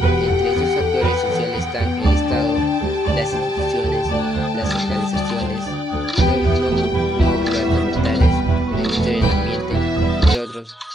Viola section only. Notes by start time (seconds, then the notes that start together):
0.03 B4
0.28 A4
0.55 B4
0.78 G4
1.03 B4
1.30 A4
1.54 B4
1.80 G4
2.05 D5
2.31 C5
2.55 D5
2.81 A4
3.06 D5
3.33 C5
3.58 D5
3.83 A4
4.09 D5
4.35 C5
4.62 D5
4.89 A4
5.14 D5
5.40 C5
5.67 D5
5.92 A4
6.19 B3
6.69 A3
6.94 G3
8.72 F#3
8.98 E3
9.23 G3
9.48 F#3
9.73 E3
9.98 G3
10.24 A3